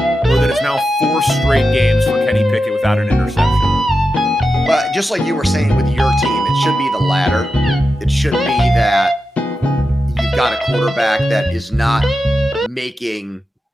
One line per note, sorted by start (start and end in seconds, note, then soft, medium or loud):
0.00 0.14 F3 medium
0.00 0.14 B3 medium
0.00 0.15 D#4 medium
0.00 0.15 G#4 medium
0.00 0.21 E5 loud
0.23 0.44 B1 medium
0.23 0.50 B4 loud
0.37 0.54 B3 soft
0.37 0.53 D#4 medium
0.37 0.52 G#4 soft
0.52 0.76 E5 medium
0.78 1.27 G#5 medium
1.02 1.19 F3 medium
1.02 1.19 B3 medium
1.02 1.19 D#4 medium
1.02 1.19 G#4 medium
1.27 1.39 C#3 medium
1.27 1.45 F3 medium
1.27 1.45 B3 medium
1.27 1.46 D#4 medium
1.27 1.54 E5 medium
1.31 1.46 G#4 medium
1.43 1.54 C#2 medium
1.54 1.74 G#1 loud
1.54 1.71 D#3 medium
1.54 1.71 A#3 medium
1.54 1.71 C4 medium
1.54 1.72 F#4 medium
1.54 3.08 C5 loud
1.80 2.00 G#1 medium
2.06 2.23 D#3 medium
2.06 2.23 A#3 medium
2.06 2.24 C4 medium
2.06 2.24 F#4 medium
2.32 2.53 G#2 medium
2.84 3.05 G#2 loud
3.10 3.22 C2 medium
3.10 3.27 D#3 medium
3.10 3.27 A#3 loud
3.10 3.28 C4 loud
3.10 3.28 F#4 loud
3.36 3.48 G#1 medium
3.36 3.53 D#3 medium
3.36 3.53 A#3 medium
3.36 3.54 C4 medium
3.36 3.54 F#4 medium
3.36 3.93 B5 loud
3.51 3.61 G#1 loud
3.62 3.74 F#1 loud
3.62 3.79 E3 medium
3.62 3.79 A#3 medium
3.62 3.80 C#4 medium
3.62 3.80 G#4 medium
3.89 4.09 F#1 medium
3.89 4.14 A5 loud
4.14 4.31 E3 medium
4.14 4.32 A#3 medium
4.14 4.32 C#4 medium
4.14 4.32 G#4 medium
4.14 4.41 G#5 medium
4.40 4.61 E1 medium
4.40 4.67 F#5 loud
4.54 4.71 A#3 soft
4.54 4.70 C#4 soft
4.54 4.70 G#4 medium
4.69 4.93 F#5 loud
5.19 5.36 E3 loud
5.19 5.36 A#3 medium
5.19 5.36 C#4 loud
5.19 5.37 G#4 loud
5.44 5.55 F#2 loud
5.44 5.61 E3 medium
5.44 5.62 A#3 medium
5.44 5.62 C#4 medium
5.44 5.62 G#4 medium
5.59 5.72 G#2 medium
5.69 5.92 C#2 loud
5.69 5.87 F3 medium
5.69 5.87 B3 medium
5.69 5.88 D#4 medium
5.69 5.88 G#4 loud
5.97 6.18 C#2 medium
5.97 6.24 G#5 loud
6.22 6.40 F3 medium
6.22 6.40 B3 medium
6.22 6.40 D#4 medium
6.22 6.41 G#4 medium
6.22 7.77 B5 loud
6.49 6.70 C#3 medium
6.63 6.80 B3 soft
6.63 6.79 D#4 medium
6.63 6.78 G#4 soft
7.00 7.21 C#3 medium
7.26 7.39 F2 loud
7.26 7.44 F3 loud
7.26 7.44 B3 medium
7.26 7.45 D#4 loud
7.26 7.45 G#4 loud
7.54 7.65 C#2 medium
7.54 7.71 F3 medium
7.54 7.71 B3 medium
7.54 7.72 D#4 medium
7.54 7.72 G#4 medium
7.67 7.77 C#3 loud
7.80 7.91 C#2 loud
8.05 8.26 C#2 medium
8.32 8.49 F3 medium
8.32 8.49 B3 medium
8.32 8.49 D#4 medium
8.32 8.50 G#4 medium
8.32 8.47 C#5 loud
8.49 8.59 G#5 medium
8.58 8.79 B1 medium
8.58 9.10 F5 loud
9.37 9.53 F3 medium
9.37 9.54 B3 medium
9.37 9.54 D#4 loud
9.37 9.54 G#4 loud
9.62 9.74 C#3 loud
9.62 9.80 F3 medium
9.62 9.80 B3 medium
9.62 9.80 D#4 medium
9.62 9.81 G#4 medium
9.78 9.87 C#2 loud
9.89 10.10 C#2 loud
10.15 10.36 C#2 medium
10.15 10.31 E5 medium
10.33 10.43 B4 medium
10.46 10.57 E5 medium
10.61 10.70 E5 medium
10.68 10.88 C#3 medium
10.74 10.85 B4 medium
10.88 10.97 E5 medium
11.00 11.48 C#5 medium
11.19 11.40 C#3 medium
11.46 11.57 F2 medium
11.73 11.84 C#2 medium
11.86 11.96 C#3 loud
11.98 12.09 C#2 medium
12.03 12.52 C#5 medium
12.25 12.45 C#2 medium
12.55 12.66 B4 medium